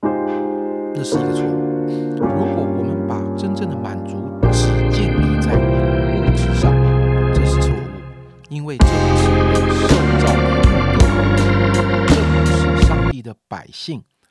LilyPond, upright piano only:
<<
  \new Staff \with { instrumentName = "Upright piano" } { \time 6/8 \key f \minor \tempo 4. = 55 <aes ees' f' g' c''>4. <ais d' eis' fis' c''>4. | <bes des' f' g' des''>2. | <bes d' g' aes' c''>4. <bes c' e' g' c''>4. | <c' f' aes'>4. r4. |
<aes ees' f' g' c''>4. <ais d' eis' fis' c''>4. | <g bes des' f' bes'>2. | }
  \new Staff \with { instrumentName = "Upright piano" } { \clef bass \time 6/8 \key f \minor r4. d4. | g,4. r4. | bes,4. bes,4. | c4. r4. |
r4. d4. | g,4. r4. | }
>>